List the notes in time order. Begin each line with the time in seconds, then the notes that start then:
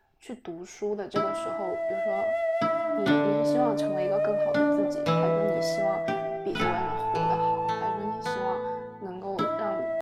Already playing: G4
1.14 E4 E5
2.61 E4
2.90 D4
3.06 D3 D4
3.10 D5
3.78 C#4 D#5
3.90 C4
4.00 B3 D5
4.20 D#5
4.40 D5
4.54 D4
4.87 B3
5.06 E3 E4 E5
6.08 G4
6.55 B4
6.59 A2 A4 A5
7.15 E3
7.69 A3
8.25 B3
9.39 E4 E5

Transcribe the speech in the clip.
去读书的这个时候，比如说，你你是希望成为一个更好的自己，还是说你希望比周围人活得好，还是说你希望能够让